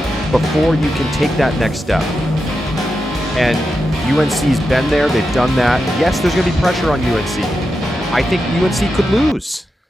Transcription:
<<
  \new Staff \with { instrumentName = "Distorted electric guitar" } { \clef bass \time 4/4 \key aes \lydian \tempo 4 = 155 <aes, ees aes>8 <aes, ees>16 <aes, ees>16 <ees bes ees'>8 <aes, ees>8 <ees bes>16 <d a d'>8. <aes, ees>16 <aes, ees>16 <aes, ees>16 <aes, ees>16~ | <aes, ees>16 r8 <aes, ees>16 <aes, ees>16 <aes, ees>16 <aes, ees>8 <aes, ees>16 <aes, ees aes>8 <aes, ees>16 <aes, ees aes>4 | <aes, ees aes>8 <aes, ees>16 <aes, ees>16 <ees bes ees'>8 <aes, ees>8 <ees bes>16 <d a d'>8. <aes, ees>16 <aes, ees>16 <aes, ees>16 <aes, ees>16 | <aes, ees aes>8 <d a d'>8 <ees bes ees'>8 <aes, ees aes>8 <c g c'>8 <ees bes>16 <c g>16 <f c' f'>8 <aes, ees aes>8 |
<ees, bes, ees>8 <ees, bes,>16 <ees, bes,>16 <bes, f bes>8 <ees, bes,>8 <bes, f>16 <aes, ees aes>8. <ees, bes,>16 <ees, bes,>16 <ees, bes,>16 <ees, bes,>16 | <ees, bes, ees>8 <aes, ees aes>8 <bes, f bes>8 <ees, bes, ees>8 <aes, ees aes>8 <bes, f>16 <aes, ees>16 <c g c'>8 <ees, bes, ees>8 | }
  \new Staff \with { instrumentName = "Distorted electric guitar" } { \clef bass \time 4/4 \key aes \lydian <aes, ees aes>8 <aes, ees>16 <aes, ees>16 <ees bes ees'>8 <aes, ees>8 <ees bes>16 <d a d'>8. <aes, ees>16 <aes, ees>16 <aes, ees>16 <aes, ees>16~ | <aes, ees>16 r8 <aes, ees>16 <aes, ees>16 <aes, ees>16 <aes, ees>8 <aes, ees>16 <aes, ees aes>8 <aes, ees>16 <aes, ees aes>4 | <aes, ees aes>8 <aes, ees>16 <aes, ees>16 <ees bes ees'>8 <aes, ees>8 <ees bes>16 <d a d'>8. <aes, ees>16 <aes, ees>16 <aes, ees>16 <aes, ees>16 | <aes, ees aes>8 <d a d'>8 <ees bes ees'>8 <aes, ees aes>8 <c g c'>8 <ees bes>16 <c g>16 <f c' f'>8 <aes, ees aes>8 |
<ees, bes, ees>8 <ees, bes,>16 <ees, bes,>16 <bes, f bes>8 <ees, bes,>8 <bes, f>16 <aes, ees aes>8. <ees, bes,>16 <ees, bes,>16 <ees, bes,>16 <ees, bes,>16 | <ees, bes, ees>8 <aes, ees aes>8 <bes, f bes>8 <ees, bes, ees>8 <aes, ees aes>8 <bes, f>16 <aes, ees>16 <c g c'>8 <ees, bes, ees>8 | }
  \new Staff \with { instrumentName = "Fingered electric bass" } { \clef bass \time 4/4 \key aes \lydian aes,,8 aes,,16 aes,,16 ees,8 aes,,8 ees,16 d,8. aes,,16 aes,,16 aes,,16 aes,,16~ | aes,,16 r8 aes,,16 aes,,16 aes,,16 aes,,8 aes,,16 aes,,8 aes,,16 aes,,4 | aes,,8 aes,,16 aes,,16 ees,8 aes,,8 ees,16 d,8. aes,,16 aes,,16 aes,,16 aes,,16 | aes,,8 d,8 ees,8 aes,,8 c,8 ees,16 c,16 f,8 aes,,8 |
ees,,8 ees,,16 ees,,16 bes,,8 ees,,8 bes,,16 aes,,8. ees,,16 ees,,16 ees,,16 ees,,16 | ees,,8 aes,,8 bes,,8 ees,,8 aes,,8 bes,,16 aes,,16 c,8 ees,,8 | }
  \new DrumStaff \with { instrumentName = "Drums" } \drummode { \time 4/4 <cymc bd>8 bd16 bd16 <hho sn>8 bd8 <hho bd>16 bd8. <hho sn>16 bd16 bd16 <bd sn>16 | <hho bd>8. bd16 <hho sn>16 bd16 bd8 <hho bd>16 bd8 bd16 <hho sn>4 | <cymc bd>8 bd16 bd16 <hho sn>8 bd8 <hho bd>16 bd8. <hho sn>16 bd16 bd16 bd16 | <hho bd>8 bd8 <hho sn>8 bd8 <hho bd>8 bd16 <bd sn>16 <hho sn>8 bd8 |
<cymc bd>8 bd16 bd16 <hho sn>8 bd8 <hho bd>16 bd8. <hho sn>16 bd16 bd16 sn16 | sn8 sn8 bd8 tommh8 toml8 bd8 tomfh8 tomfh8 | }
>>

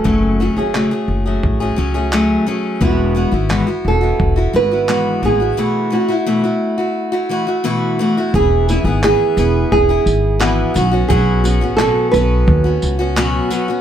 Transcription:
<<
  \new Staff \with { instrumentName = "Nylon-string guitar" } { \time 4/4 \key e \major \tempo 4 = 87 a'8 fis'16 gis'2~ gis'8. r8 | fis'4. a'4 b'4 gis'8~ | gis'8 fis'16 e'2~ e'8. r8 | gis'8 e'8 gis'4 gis'4 fis'4 |
gis'4 a'8 b'2 r8 | }
  \new Staff \with { instrumentName = "Steel-string acoustic guitar" } { \time 4/4 \key e \major <fis, cis fis a cis'>8 <fis a cis' gis'>16 <fis a cis' gis'>16 <fis, cis fis a cis' gis'>16 <fis a cis' gis'>8 <fis a cis' gis'>8 <fis a cis' gis'>16 <fis a cis' gis'>16 <fis a cis' gis'>16 <fis, cis fis a cis' gis'>8 <fis a cis' gis'>8 | <e gis b e' fis'>8 <gis b e' fis'>16 <b e' fis'>16 <e gis b e' fis'>16 <b e' fis'>8 <b e' fis'>8 <b e' fis'>16 <gis b e' fis'>16 <b e' fis'>16 <e gis b e' fis'>8 <gis b e' fis'>16 <b e' fis'>16 | <b, e a e' fis'>8 <e a e' fis'>16 <a e' fis'>16 <b, e a e' fis'>16 <a e' fis'>8 <a e' fis'>8 <a e' fis'>16 <e a e' fis'>16 <a e' fis'>16 <b, e a e' fis'>8 <e a e' fis'>16 <a e' fis'>16 | <e b e' gis'>8 <e b e' gis'>16 <b e' gis'>16 <e b e' gis'>8 <e b e' gis'>8. <b e' gis'>8. <e b e' gis'>8 <fis b cis' fis'>16 <b cis' fis'>16 |
<b, fis b cis' fis'>8 <fis b cis' fis'>16 <b cis' fis'>16 <b, fis b cis' fis'>8 <fis b cis' fis'>8. <b cis' fis'>8 <b cis' fis'>16 <b, fis b cis' fis'>8 <fis b cis' fis'>16 <b cis' fis'>16 | }
  \new Staff \with { instrumentName = "Upright bass" } { \clef bass \time 4/4 \key e \major fis,,8. fis,,8 r16 fis,,8 a,,8 cis,4 r8 | e,,8. gis,,8 r16 e,,8 e,,8 gis,,4 a,,8 | r1 | e,,8. gis,,8 r16 e,,8 e,,8 gis,,4 b,,8 |
b,,8. a,,8 r16 b,,8 dis,8 cis,4 r8 | }
  \new DrumStaff \with { instrumentName = "Drums" } \drummode { \time 4/4 bd4 hc4 bd4 hc4 | bd4 hc4 bd4 hc4 | r4 r4 r4 r4 | bd8 tamb8 hc8 tamb8 bd8 tamb8 hc8 tamb8 |
bd8 tamb8 hc8 tamb8 bd8 tamb8 hc8 tamb8 | }
>>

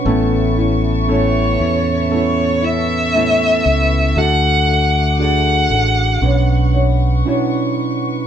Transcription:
<<
  \new Staff \with { instrumentName = "String section" } { \time 4/4 \key a \major \tempo 4 = 58 << { <b' e'' cis'''>1 | <a d'''>2 <b' cis'''>2 | } \\ { a''1 | fis''1 | } >> }
  \new Staff \with { instrumentName = "Violin" } { \time 4/4 \key a \major r4 cis''4 cis''8 e''4. | fis''4 fis''4. r4. | }
  \new Staff \with { instrumentName = "Tine electric piano" } { \time 4/4 \key a \major <b cis' a'>4 <b cis' a'>4 <b cis' a'>4 <b cis' a'>4 | <d' fis' a'>4 <d' fis' gis'>4 <cis' d' b'>4 <cis' d' e'>4 | }
  \new Staff \with { instrumentName = "Tine electric piano" } { \clef bass \time 4/4 \key a \major a,4. r2 r8 | d4. r8 b,4. r8 | }
  \new Staff \with { instrumentName = "Nylon-string guitar" } { \time 4/4 \key a \major <a, a b cis' e'>8 <b cis' e'>8 <a, a b cis' e'>8 <b cis' e'>8 <a b cis' e'>8 <b cis' e'>8 <a, a b cis' e'>4 | <d d' fis' a'>8 <d' fis' a'>8 <d d' fis' a'>8 <d' fis' a'>8 <b d' fis' cis''>8 <b d' fis' cis''>8 <b, fis b d' fis' cis''>4 | }
  \new Staff \with { instrumentName = "Fingered electric bass" } { \clef bass \time 4/4 \key a \major a,,4. e,2 cis,8 | d,4. a,,8 b,,4 r4 | }
>>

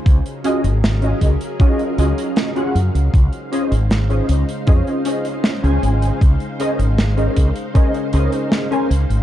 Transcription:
<<
  \new Staff \with { instrumentName = "Synth keys" } { \time 4/4 \key bes \minor \tempo 4 = 78 r8 <des' f' ges' aes' ees''>16 r8 <des' f' ges' aes' ees''>8 r16 <des' f' ges' aes' ees''>8 <des' f' ges' aes' ees''>8. <des' f' ges' aes' ges''>16 r8 | r8 <des' f' aes' c'' ees''>16 r8 <des' f' aes' c'' ees''>8 r16 <des' f' aes' c'' ees''>8 <des' f' aes' c'' ees''>8. <des' f' aes' c'' aes''>8. | r8 <des' aes' bes' c'' ees''>16 r8 <des' aes' bes' c'' ees''>8 r16 <des' aes' bes' c'' ees''>8 <des' aes' bes' c'' ees''>8. <des' aes' bes' c'' aes''>16 r8 | }
  \new Staff \with { instrumentName = "String machine" } { \time 4/4 \key bes \minor <des ges des' aes' bes' f''>1 | <des aes ees' c''>1~ | <des aes ees' c''>1 | }
  \new Staff \with { instrumentName = "Fretless electric bass" } { \clef bass \time 4/4 \key bes \minor des,16 r8 aes,,8. des,16 r8. des,16 r8. ges,16 des,16 | des,16 r8 aes,,8. des,16 r16 f,16 r4 des,16 aes,,16 r16 | des,16 r8 aes,,8. des,16 r8. des,16 r8. des,16 aes,,16 | }
  \new DrumStaff \with { instrumentName = "Drums" } \drummode { \time 4/4 <hh bd>16 hh16 hh16 hh16 <hh sn>16 hh16 <hh bd>16 hh16 <hh bd>16 hh16 hh16 hh16 <hh sn>16 hh16 hh16 hh16 | <hh bd>16 hh16 hh16 hh16 <hh sn>16 hh16 hh16 hh16 <hh bd>16 hh16 hh16 hh16 <hh sn>16 hh16 hh16 hh16 | <hh bd>16 hh16 hh16 hh16 <hh sn>16 hh16 <hh bd>16 hh16 <hh bd>16 hh16 hh16 hh16 <hh sn>16 hh16 hh16 hh16 | }
>>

